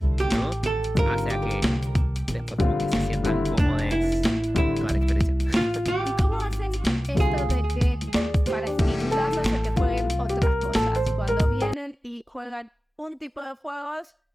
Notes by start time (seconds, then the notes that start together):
Already playing: C2 D3 G3 C4 E4 A4
0.18 G4, closed hi-hat, high conga, shaker
0.30 A1, snare, closed hi-hat, shaker
0.52 closed hi-hat, shaker
0.63 A4, closed hi-hat, high conga, low conga, shaker
0.83 closed hi-hat, shaker
0.95 G#1 D3 G3 C4 F4 A#4, kick, closed hi-hat, shaker
1.17 closed hi-hat, shaker
1.29 G4, closed hi-hat, high conga, shaker
1.50 closed hi-hat, shaker
1.62 C2, snare, closed hi-hat, shaker
1.83 closed hi-hat, shaker
1.95 kick, closed hi-hat, low conga, shaker
2.16 closed hi-hat, shaker
2.28 A#1, closed hi-hat, low conga, shaker
2.47 closed hi-hat, shaker
2.58 D3 G3 C4 F4, kick, closed hi-hat, shaker
2.80 muted upright bass stroke, closed hi-hat, high conga, shaker
2.92 F#1, snare, closed hi-hat, shaker
3.13 closed hi-hat, shaker
3.24 D3 G3 C4 E4, closed hi-hat, high conga, low conga, shaker
3.45 closed hi-hat, shaker
3.58 F1 D4, kick, closed hi-hat, shaker
3.78 closed hi-hat, shaker
3.90 E4, closed hi-hat, high conga, shaker
4.11 closed hi-hat, shaker
4.23 A1, snare, closed hi-hat, shaker
4.44 closed hi-hat, shaker
4.55 D3 G3 C4 E4, kick, closed hi-hat, low conga, shaker
4.76 closed hi-hat, shaker
4.89 C2, closed hi-hat, low conga, shaker
5.07 closed hi-hat, shaker
5.20 kick, closed hi-hat, shaker
5.40 closed hi-hat, high conga, shaker
5.53 F4, snare, closed hi-hat, shaker
5.74 closed hi-hat, shaker
5.86 G4, closed hi-hat, high conga, low conga, shaker
6.06 closed hi-hat, shaker
6.18 G#1, kick, closed hi-hat, shaker
6.39 closed hi-hat, shaker
6.51 closed hi-hat, high conga, shaker
6.71 closed hi-hat, shaker
6.84 C2, snare, closed hi-hat, shaker
7.05 closed hi-hat, shaker
7.15 D3 G3 C4, kick, closed hi-hat, low conga, shaker
7.19 F4 G#4
7.38 closed hi-hat, shaker
7.49 D2, closed hi-hat, low conga, shaker
7.69 closed hi-hat, shaker
7.81 kick, closed hi-hat, shaker
8.01 closed hi-hat, high conga, shaker
8.13 D#2 G#4 D5, snare, closed hi-hat, shaker
8.34 kick, closed hi-hat, shaker
8.46 G4 C5, snare, closed hi-hat, high conga, low conga, shaker
8.66 D4 G4, closed hi-hat, shaker
8.78 F1 E3 G3 A3 G4, kick, closed hi-hat, crash, shaker
8.99 closed hi-hat, high conga, shaker
9.11 A4, closed hi-hat, high conga, shaker
9.31 closed hi-hat, shaker
9.44 A1, snare, closed hi-hat, shaker
9.64 closed hi-hat, shaker
9.76 G3 A3 E4 F4, kick, closed hi-hat, low conga, shaker
9.97 closed hi-hat, shaker
10.10 C2, closed hi-hat, shaker
10.29 G4, closed hi-hat, shaker
10.42 A#4, kick, closed hi-hat, shaker
10.61 closed hi-hat, high conga, shaker
10.73 A1 A4, snare, closed hi-hat, shaker
10.95 C5, closed hi-hat, shaker
11.06 closed hi-hat, high conga, low conga, shaker
11.27 A#4, closed hi-hat, shaker
11.40 G#1, kick, closed hi-hat, shaker
11.60 G#4, closed hi-hat, high conga, shaker